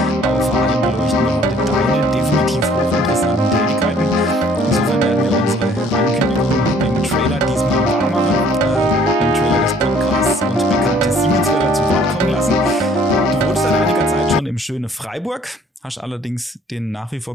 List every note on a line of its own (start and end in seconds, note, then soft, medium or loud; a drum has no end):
0.00 0.17 D#2 medium
0.00 0.21 G3 medium
0.00 0.21 C4 medium
0.09 short guiro medium
0.22 0.71 C2 medium
0.22 0.50 C4 medium
0.22 0.51 C4 medium
0.22 0.51 D#4 medium
0.22 cowbell loud
0.22 long guiro medium
0.37 0.43 C4 medium
0.37 0.43 D#4 medium
0.37 0.43 G4 medium
0.53 0.74 C4 medium
0.53 0.67 C4 medium
0.53 0.74 D#4 medium
0.53 0.67 D#4 loud
0.53 0.74 G4 medium
0.53 high conga medium
0.53 short guiro medium
0.68 0.82 C4 medium
0.68 0.83 D#4 loud
0.68 short guiro medium
0.82 0.95 C2 medium
0.82 0.89 C4 medium
0.82 0.90 C4 medium
0.82 0.90 F4 loud
0.82 cowbell medium
0.82 long guiro medium
0.97 1.10 D#2 loud
0.97 1.39 C4 medium
0.97 1.40 C4 medium
0.97 1.40 D#4 medium
1.12 1.37 D#2 medium
1.12 1.28 C4 medium
1.12 1.28 D#4 medium
1.12 1.28 G4 medium
1.12 high conga medium
1.12 short guiro medium
1.28 short guiro medium
1.43 1.91 C2 loud
1.43 1.50 G3 medium
1.43 1.50 D4 medium
1.43 cowbell loud
1.43 long guiro medium
1.57 1.85 G3 medium
1.57 1.86 G#3 medium
1.57 1.62 C4 medium
1.57 1.85 C4 medium
1.57 1.63 D#4 medium
1.57 1.63 G4 medium
1.72 1.93 C4 medium
1.72 1.93 D#4 medium
1.72 1.93 G4 medium
1.72 high conga medium
1.72 short guiro medium
1.87 2.29 C4 medium
1.87 2.33 D#4 medium
1.87 high conga medium
1.87 short guiro medium
2.03 2.14 C2 medium
2.03 cowbell medium
2.03 long guiro medium
2.17 2.29 D#2 medium
2.31 2.56 D#2 medium
2.31 2.60 G3 medium
2.31 2.47 C4 medium
2.31 2.60 C4 medium
2.31 2.48 D#4 medium
2.31 2.48 G4 medium
2.31 high conga medium
2.31 low conga medium
2.31 low timbale medium
2.31 short guiro medium
2.47 short guiro medium
2.62 3.10 F2 medium
2.62 2.90 C4 medium
2.62 2.90 D#4 medium
2.62 cowbell loud
2.62 long guiro medium
2.76 2.82 C4 medium
2.76 2.82 F4 medium
2.76 2.82 G#4 medium
2.91 3.12 C4 medium
2.91 2.99 C4 medium
2.91 2.99 D#4 medium
2.91 3.13 F4 medium
2.91 3.13 G#4 medium
2.91 high conga medium
2.91 short guiro medium
3.07 3.35 C4 medium
3.07 3.35 D4 medium
3.07 3.35 F4 medium
3.07 high conga medium
3.07 short guiro medium
3.22 3.34 F2 medium
3.22 cowbell medium
3.22 long guiro medium
3.37 3.49 G#2 medium
3.37 3.79 C4 medium
3.37 3.79 D#4 medium
3.52 3.76 G#2 medium
3.52 3.68 C4 medium
3.52 3.68 F4 medium
3.52 3.68 G#4 medium
3.52 high conga medium
3.52 short guiro medium
3.67 short guiro medium
3.82 4.30 F2 loud
3.82 3.89 G#3 medium
3.82 3.89 D4 medium
3.82 cowbell loud
3.82 long guiro medium
3.97 4.25 G#3 medium
3.97 4.24 C4 medium
3.97 4.02 C4 medium
3.97 4.02 F4 medium
3.97 4.02 G#4 medium
4.11 4.32 C4 medium
4.11 4.32 F4 medium
4.11 4.33 G#4 medium
4.11 high conga medium
4.11 short guiro medium
4.27 4.54 C4 medium
4.27 4.55 C4 medium
4.27 4.57 D#4 loud
4.27 short guiro medium
4.41 4.53 F2 medium
4.41 cowbell medium
4.41 long guiro medium
4.57 4.68 G#2 loud
4.57 4.71 A#3 medium
4.57 4.71 D4 medium
4.71 4.96 G#2 medium
4.71 4.79 G#3 medium
4.71 4.87 C4 medium
4.71 4.79 C4 medium
4.71 4.87 F4 medium
4.71 4.87 G#4 medium
4.71 high conga medium
4.71 low conga medium
4.71 low timbale medium
4.71 short guiro medium
4.87 5.28 A#3 medium
4.87 5.21 A#3 medium
4.87 5.28 D4 medium
4.87 short guiro medium
5.01 5.49 G2 loud
5.01 cowbell loud
5.01 long guiro medium
5.16 5.21 A#3 medium
5.16 5.22 D4 medium
5.16 5.22 G4 medium
5.31 5.52 A#3 medium
5.31 5.38 A#3 medium
5.31 5.40 A#3 medium
5.31 5.52 D4 medium
5.31 5.39 D4 medium
5.31 5.52 G4 medium
5.31 high conga medium
5.31 short guiro medium
5.46 5.54 G3 medium
5.46 5.54 A#3 medium
5.46 short guiro medium
5.61 5.73 G2 medium
5.61 5.69 G3 medium
5.61 5.69 A#3 medium
5.61 cowbell medium
5.61 long guiro medium
5.76 5.88 A#2 loud
5.76 5.83 G#3 medium
5.76 5.84 G#3 medium
5.76 5.84 C4 medium
5.91 6.15 A#2 medium
5.91 6.07 A#3 medium
5.91 6.19 A#3 medium
5.91 6.20 A#3 medium
5.91 6.07 D4 medium
5.91 6.19 D4 medium
5.91 6.07 G4 medium
5.91 high conga medium
5.91 short guiro medium
6.07 short guiro medium
6.21 6.69 C2 loud
6.21 7.07 G3 medium
6.21 7.08 G3 medium
6.21 7.07 C4 medium
6.21 cowbell loud
6.21 high conga medium
6.21 high timbale medium
6.21 long guiro medium
6.36 6.41 C4 medium
6.36 6.42 D#4 medium
6.36 6.42 G4 medium
6.36 high conga medium
6.36 high timbale medium
6.51 6.72 C4 medium
6.51 6.72 D#4 medium
6.51 6.72 G4 medium
6.51 low conga medium
6.51 high timbale medium
6.51 short guiro medium
6.65 low conga loud
6.65 low timbale medium
6.65 short guiro medium
6.80 6.93 C2 medium
6.80 cowbell medium
6.80 low conga medium
6.80 low timbale medium
6.80 long guiro medium
6.96 7.08 D#2 medium
6.96 low timbale medium
7.11 7.35 D#2 medium
7.11 7.26 C4 medium
7.11 7.27 D#4 medium
7.11 7.27 G4 medium
7.11 low timbale medium
7.11 short guiro medium
7.25 low conga loud
7.25 low timbale medium
7.25 short guiro medium
7.41 7.89 C2 medium
7.41 7.55 G3 medium
7.41 7.55 C4 medium
7.41 cowbell loud
7.41 long guiro medium
7.55 7.70 C4 medium
7.55 7.69 D#4 medium
7.70 7.91 C4 medium
7.70 7.85 C4 medium
7.70 7.85 D#4 medium
7.70 7.92 D#4 medium
7.70 7.92 G4 medium
7.70 high conga medium
7.70 short guiro medium
7.86 8.00 D4 medium
7.86 8.00 F4 medium
7.86 short guiro medium
8.00 8.32 G2 medium
8.00 8.08 C4 medium
8.00 8.09 C4 medium
8.00 8.07 D#4 medium
8.00 cowbell medium
8.00 long guiro medium
8.15 8.44 C4 medium
8.15 8.44 D4 medium
8.15 8.43 F4 medium
8.30 8.55 C2 medium
8.30 8.52 C4 medium
8.30 8.52 D#4 medium
8.30 8.52 G4 medium
8.30 high conga medium
8.30 short guiro medium
8.45 8.74 C4 medium
8.45 8.75 D#4 loud
8.45 short guiro medium
8.61 9.09 G#1 loud
8.61 cowbell loud
8.61 long guiro medium
8.75 9.04 D#4 medium
8.75 9.04 D#4 loud
8.75 9.06 G4 loud
8.90 9.11 C4 medium
8.90 9.12 D#4 medium
8.90 9.12 G#4 medium
8.90 high conga medium
8.90 short guiro medium
9.06 9.62 D#4 loud
9.06 9.62 F4 medium
9.06 9.62 G#4 loud
9.06 short guiro medium
9.21 9.53 D#2 medium
9.21 cowbell medium
9.21 long guiro medium
9.50 9.75 G#1 medium
9.50 9.71 C4 medium
9.50 9.71 D#4 medium
9.50 9.72 G#4 medium
9.50 high conga medium
9.50 low conga medium
9.50 short guiro medium
9.66 short guiro medium
9.80 10.29 C2 medium
9.80 9.95 G3 medium
9.80 9.94 C4 medium
9.80 cowbell loud
9.80 long guiro medium
9.95 10.10 C4 medium
9.95 10.09 D#4 loud
10.11 10.32 C4 medium
10.11 10.25 C4 medium
10.11 10.32 D#4 medium
10.11 10.25 D#4 loud
10.11 10.32 G4 medium
10.11 high conga medium
10.11 short guiro medium
10.26 10.33 D4 medium
10.26 10.32 F4 loud
10.26 high conga medium
10.26 short guiro medium
10.41 10.72 G2 medium
10.41 10.48 C4 medium
10.41 10.48 D#4 medium
10.41 cowbell medium
10.41 long guiro medium
10.56 10.84 C4 medium
10.56 10.84 D4 medium
10.56 10.86 F4 loud
10.70 10.95 C2 medium
10.70 10.91 C4 medium
10.70 10.91 D#4 medium
10.70 10.92 G4 medium
10.70 high conga medium
10.70 short guiro medium
10.85 11.14 B3 medium
10.85 11.15 D4 medium
10.85 short guiro medium
11.00 11.48 G1 medium
11.00 cowbell loud
11.00 long guiro medium
11.16 11.44 D4 medium
11.16 11.43 F4 loud
11.30 11.51 B3 medium
11.30 11.51 D4 medium
11.30 11.51 G4 medium
11.30 high conga medium
11.30 short guiro medium
11.45 12.01 D4 medium
11.45 12.02 D#4 medium
11.45 12.01 G4 loud
11.45 short guiro medium
11.60 11.92 D2 medium
11.60 cowbell medium
11.60 long guiro medium
11.90 12.14 G1 medium
11.90 12.11 B3 medium
11.90 12.11 D4 medium
11.90 12.11 F4 medium
11.90 high conga medium
11.90 low conga medium
11.90 low timbale medium
11.90 short guiro medium
12.06 short guiro medium
12.20 12.68 C2 medium
12.20 12.34 G3 medium
12.20 12.35 G3 medium
12.20 12.34 C4 medium
12.20 cowbell loud
12.20 long guiro medium
12.36 12.48 C4 medium
12.36 12.50 C4 medium
12.36 12.50 D#4 medium
12.49 12.63 C4 medium
12.49 12.71 C4 medium
12.49 12.65 C4 medium
12.49 12.71 D#4 medium
12.49 12.66 D#4 loud
12.49 12.71 G4 medium
12.49 high conga medium
12.49 short guiro medium
12.64 12.78 D4 medium
12.64 12.79 D4 medium
12.64 12.79 F4 medium
12.64 short guiro medium
12.80 13.12 G2 medium
12.80 12.94 C4 medium
12.80 12.95 C4 medium
12.80 12.94 D#4 medium
12.80 cowbell medium
12.80 long guiro medium
12.95 13.23 C4 medium
12.95 13.23 D4 medium
12.95 13.26 F4 medium
13.10 13.34 C2 medium
13.10 13.31 C4 medium
13.10 13.31 D#4 medium
13.10 13.31 G4 medium
13.10 high conga medium
13.10 short guiro medium
13.26 13.53 C4 medium
13.26 13.54 C4 medium
13.26 13.53 D#4 medium
13.26 short guiro medium
13.40 13.88 G#1 medium
13.40 cowbell loud
13.40 long guiro medium
13.56 13.83 D#4 medium
13.56 13.83 G4 loud
13.70 13.91 C4 medium
13.70 13.91 D#4 medium
13.70 13.91 G#4 medium
13.70 high conga medium
13.70 short guiro medium
13.86 14.40 D#4 medium
13.86 14.40 F4 medium
13.86 14.40 G#4 medium
13.86 short guiro medium
14.00 14.32 D#2 medium
14.00 cowbell medium
14.00 long guiro medium
14.30 14.40 G#1 medium
14.30 14.40 C4 medium
14.30 14.40 D#4 medium
14.30 14.40 G#4 loud
14.30 high conga medium
14.30 low conga medium
14.30 short guiro medium